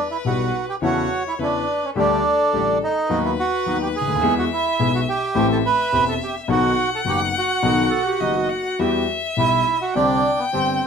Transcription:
Already playing: B4
0.11 E4
0.25 B1 B2 E3 G3 B3 E4 F#4 G4
0.69 G4
0.82 E2 C#3 E3 A3 C#4 E4 F#4 C#5
1.28 E4
1.39 E2 C#3 E3 A3 C#4 E4 B4
1.43 D4
1.85 C#4
1.95 D2 D3 G3 A3 D4 G4 A4
1.99 D4
2.53 A1 A2 D3 G3 A3 D4 G4
2.84 D#4
3.08 D#2 D#3 F#3 B3 D#4 F#4 B4
3.25 E4
3.39 F#4
3.66 D#2 D#3 F#3 B3 D#4 F#4
3.82 G4
3.96 G#4
4.01 C#2
4.08 D2
4.15 D#2
4.21 E2 E3 G#3 B3 E4 G#4 E5
4.39 F#4
4.53 E4
4.79 B1 B2 E3 G#3 B3 E4 G#4
4.95 F#4
5.09 G4
5.35 A1 A2 E3 A3 C4 G4 E5
5.52 A4
5.66 B4
5.92 E1 E2 E3 A3 C4 G4
6.09 A4
6.23 G4
6.48 B1 B2 D#3 F#3 B3 D#4 F#4 F#5
6.95 A4
7.05 F#1 F#2 D#3 F#3 B3 D#4 F#4 G4
7.38 F#4
7.62 B1 B2 D#3 F#3 B3 D#4 F#4
7.90 A4
8.05 G4
8.20 F#1 F#2 D#3 F#3 B3 D#4 F#4 D#5
8.36 F#4
8.49 F#5
8.79 E2 E3 G3 B3 E4 G4 E5
9.37 B1 B2 E3 G3 B3 E4 G4
9.82 F#4
9.94 C2 C3 D3 G3 C4 D4 G4 G5
10.39 B3
10.52 G1 G2 D3 G3 C4 D4 G4

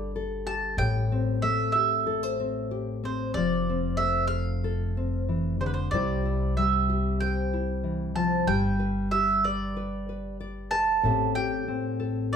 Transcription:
Already playing: G1 G3 D4 G4 A4 D5
0.16 A4
0.46 G4 A5
0.77 A1 A2 G5
1.12 C4
1.42 A3 E5
1.72 G4 E5
2.07 A4
2.23 C5
2.40 C4
2.71 G4
3.04 C4 C5
3.34 F1 F3 D5
3.69 C4
3.97 A3 E5
4.27 F5
4.64 A4
4.97 C4
5.28 E3
5.60 D3 C5
5.66 B4
5.74 C5
5.91 C2 C3 G3 E4 G4 C5 D5
6.26 E4
6.57 G3 E5
6.89 G4
7.20 C5 G5
7.53 E4
7.83 E3
8.15 F3 A5
8.47 G1 G3 G5
8.79 B4
9.11 G4 E5
9.44 B4 D5
9.77 B4
10.09 B4
10.40 D5
10.71 B4 A5
11.03 A1 A2 C4 G4 A4 E5
11.35 G4 G5
11.68 C4
12.00 A4

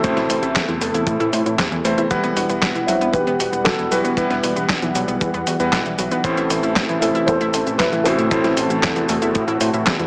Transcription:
Already playing: C3 E3 A3 E4 F#4 A4
0.04 A1 A2 E3 A3 C4 E4 C5, kick, closed hi-hat, cabasa
0.17 A1 E4, snare, closed hi-hat, cabasa
0.30 A1 C5, open hi-hat, cabasa
0.42 A1 E4, closed hi-hat, cabasa
0.55 E2 C4, kick, snare, clap, closed hi-hat, cabasa
0.68 E2 E3, closed hi-hat, cabasa
0.81 E2 A3, open hi-hat, cabasa
0.94 E2 E4, closed hi-hat, cabasa
1.07 A2 E3, kick, closed hi-hat, cabasa
1.20 A2 E4, closed hi-hat, cabasa
1.33 A2 C5, open hi-hat, cabasa
1.46 A2 E4, closed hi-hat, cabasa
1.59 E2 C4, kick, snare, clap, closed hi-hat, cabasa
1.72 E2 E3, closed hi-hat, cabasa
1.85 E2 A3 C4 E4 C5, open hi-hat, cabasa
1.98 E2 E4, closed hi-hat, cabasa
2.11 E1 E3 G3 B3 E4 B4 F#5, kick, closed hi-hat, cabasa
2.23 E1 B3, closed hi-hat, cabasa
2.36 E1 F#4, open hi-hat, cabasa
2.49 E1 B3, closed hi-hat, cabasa
2.62 E1 G3, kick, snare, clap, closed hi-hat, cabasa
2.75 E1 E3, closed hi-hat, cabasa
2.87 E1 F#3 C4 E4, open hi-hat, cabasa
3.01 E1 B3, closed hi-hat, cabasa
3.13 B1 E3 G4 B4, kick, closed hi-hat, cabasa
3.27 E1 B3, closed hi-hat, cabasa
3.40 E1 F#4, open hi-hat, cabasa
3.53 E1 B3, closed hi-hat, cabasa
3.65 E1 G3 F#4 A4, kick, snare, clap, closed hi-hat, cabasa
3.79 E1 E3, closed hi-hat, cabasa
3.90 E1 F#3 G3 E4 F#4 G4 B4, open hi-hat, cabasa
4.04 E1 B3, closed hi-hat, cabasa
4.17 E1 E3 G3 E4 B4 F#5, kick, closed hi-hat, cabasa
4.30 E1 B3, snare, closed hi-hat, cabasa
4.43 E1 F#4, open hi-hat, cabasa
4.56 E1 B3, closed hi-hat, cabasa
4.69 B1 G3, kick, snare, clap, closed hi-hat, cabasa
4.82 B1 E3, closed hi-hat, cabasa
4.95 B1 F#3, open hi-hat, cabasa
5.08 B1 B3, closed hi-hat, cabasa
5.21 E2 E3, kick, closed hi-hat, cabasa
5.34 E2 B3, closed hi-hat, cabasa
5.47 E2 F#4, open hi-hat, cabasa
5.60 E2 G3 B3 E4 B4 F#5, closed hi-hat, cabasa
5.73 B1 G3, kick, snare, clap, closed hi-hat, cabasa
5.86 B1 E3, closed hi-hat, cabasa
5.98 B1 F#3, open hi-hat, cabasa
6.11 B1 B3, closed hi-hat, cabasa
6.24 A1 A2 C3 E3 A3 C4 E4 A4 C5, kick, closed hi-hat, cabasa
6.37 A1 E4, closed hi-hat, cabasa
6.50 A1 C5, open hi-hat, cabasa
6.63 A1 E4, closed hi-hat, cabasa
6.76 A1 C4, kick, snare, clap, closed hi-hat, cabasa
6.89 A1 E3, closed hi-hat, cabasa
7.01 A1 A3 C4 E4, open hi-hat, cabasa
7.15 A1 E4, closed hi-hat, cabasa
7.26 E2 E3 A4 C5, kick, closed hi-hat, cabasa
7.41 A1 E4, closed hi-hat, cabasa
7.54 A1 C5, open hi-hat, cabasa
7.67 A1 E4, closed hi-hat, cabasa
7.78 A1 C4 E4 B4, kick, snare, clap, closed hi-hat, cabasa
7.92 A1 E3, closed hi-hat, cabasa
8.04 A1 A2 A3 C4 E4 F#4 A4 C5, open hi-hat, cabasa
8.18 A1 E4, closed hi-hat, cabasa
8.31 A1 A2 E3 A3 C4 E4 F#4 C5, kick, closed hi-hat, cabasa
8.44 A1 E4, snare, closed hi-hat, cabasa
8.57 A1 C5, open hi-hat, cabasa
8.70 A1 E4, closed hi-hat, cabasa
8.83 E2 C4, kick, snare, clap, closed hi-hat, cabasa
8.96 E2 E3, closed hi-hat, cabasa
9.09 E2 A3, open hi-hat, cabasa
9.22 E2 E4, closed hi-hat, cabasa
9.35 A2 E3, kick, closed hi-hat, cabasa
9.48 A2 E4, closed hi-hat, cabasa
9.61 A2 C5, open hi-hat, cabasa
9.73 A2 E4, closed hi-hat, cabasa
9.86 E2 C4, kick, snare, clap, closed hi-hat, cabasa
9.99 E2 E3, closed hi-hat, cabasa

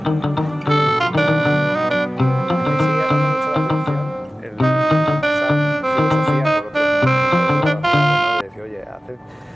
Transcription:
0.06 D#3
0.24 D3
0.37 D#3
0.67 D3 A4
1.00 F4
1.14 D#3 D4
1.28 D#3
1.45 D3
1.76 D#4
1.91 D4
2.19 C3 C4
2.50 F3
2.67 D3
2.80 D#3
3.11 D3
3.56 D#3
3.70 D#3
3.88 D3
4.60 C3 D#4
4.91 D#3
5.08 D3
5.23 D4
5.50 D3
5.83 C4
5.98 D#3
6.11 D#3
6.28 D3
6.45 D#4
6.75 D4
7.03 C3 C4
7.33 F3
7.49 D3
7.63 D#3 D4
7.84 F4
7.93 D3

